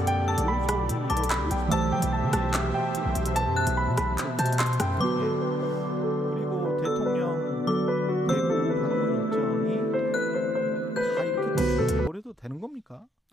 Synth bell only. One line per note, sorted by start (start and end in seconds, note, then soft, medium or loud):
0.28 0.47 E6 medium
1.10 1.68 D6 medium
1.72 3.32 E6 loud
3.56 3.76 F#6 medium
4.39 4.97 G6 medium
5.01 6.61 D6 loud
6.85 7.05 E6 medium
7.67 8.25 D6 medium
8.29 9.89 E6 loud
10.14 10.33 F#6 medium
10.96 11.54 G6 medium